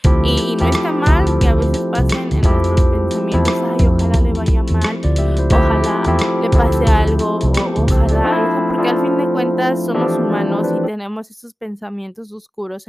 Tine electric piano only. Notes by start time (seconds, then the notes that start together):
0.05 F3 A3 C4 E4 G4
0.60 F3 A3 C4 E4 G4
1.07 F3 A3 C4 E4 G4
1.15 A4
2.44 F3 A3 C4 E4 G4
3.33 F3 A3 C4 E4 A4
5.04 F4 D5
5.19 G4 E5
5.39 E4 C5
5.52 F3 A3 C4 E4 G4
6.06 F3 A3 C4 E4 G4
6.54 F3 A3 C4 E4 A4
7.57 B3 G4
7.91 C4 A4
8.12 F4 D5
8.24 F3 A3 C4 D4 D#4
8.32 E4
8.78 F3 A3 C4 D4 F4
9.94 E3 A3 C4 D4 G4
10.01 F3
10.30 F4 D5
10.49 E4 C5
10.64 D4 B4
10.84 C4 A4